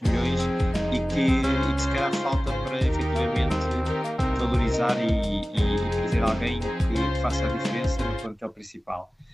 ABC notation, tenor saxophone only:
X:1
M:4/4
L:1/16
Q:"Swing 16ths" 1/4=87
K:Fm
V:1 name="Tenor saxophone"
z2 C2 E3 C D3 F2 z3 | z2 B,2 C3 B, C3 E4- E | z16 |]